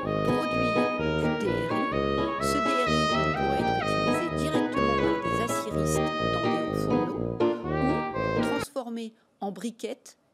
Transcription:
0.02 G#1 D#5
0.27 B3 D#4 G#4
0.51 A#1
0.75 B3 D#4 G#4
0.98 D#2 A#4
1.22 A#3 D#4 G4 A#4
1.44 A#1 B4
1.70 A#3 D#4 G4 C#5
1.92 C#2 D#5
2.18 C#4 E4 G#4
2.26 C#5
2.38 C#2 E5
2.65 C#4 E4 G#4
2.86 D#2 D#5
3.10 D#2 A#3 D#4 G4
3.14 E5
3.34 C#2 G5
3.57 A#1 A#3 D#4 G4 G5
3.81 G#1 D#5
4.06 B3 D#4 G#4
4.14 E5
4.28 D#2 D#5
4.54 B3 D#4 G#4
4.62 B4
4.74 C#2 C#5
4.99 C#4 B4
5.03 E4 G#4
5.22 A#1 C#5
5.49 C#4 E4 G#4 E5
5.70 D#2 D#5
5.95 A#3 D#4 G4
6.19 A#1
6.43 A#3 D#4 G4
6.67 G#1
6.90 B3 D#4 G#4
7.15 A#1
7.40 A#3 D4 F4
7.63 D#2 G4
7.89 A#3 D#4 G4
8.12 A1 C5
8.36 A#3 D#4 G4
8.41 A#4
8.59 G#1

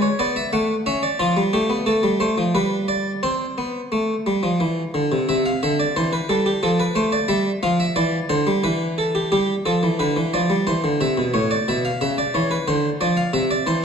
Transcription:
0.02 C#5
0.19 B3 D5
0.36 E5
0.53 A3 F#5
0.86 C#4 E5
1.03 D5
1.19 F3 F4
1.37 G3
1.53 A3 G4
1.70 B3
1.86 A3 A4
2.03 G3
2.20 A3 C5
2.38 F3
2.55 G3 B4
2.88 D5
3.23 C4 C5
3.58 B3
3.92 A3
4.26 G3
4.43 F3
4.60 E3
4.94 D3
5.12 C3
5.29 C3 E5
5.46 F5
5.63 D3 E5
5.80 D5
5.96 E3 C5
6.13 B4
6.29 G3 A4
6.46 G4
6.63 F3 A4
6.80 B4
6.95 A3 C5
7.12 D5
7.28 G3 E5
7.63 F3 F5
7.80 E5
7.96 E3 D5
8.29 D3 C5
8.47 G3
8.64 E3 B4
8.98 A4
9.15 G4
9.32 G3 G4
9.66 F3 A4
9.83 E3
9.99 D3 B4
10.16 E3
10.34 F3 D5
10.50 G3
10.67 E3 C5
10.84 D3
11.01 C3 E5
11.18 B2
11.34 A2 C#5
11.51 D5
11.68 B2 E5
11.85 F5
12.01 C#3 E5
12.18 D5
12.34 E3 C#5
12.51 B4
12.68 D3 C5
13.01 F3 D5
13.17 F5
13.33 C3 E5
13.51 D5
13.67 E3 C5

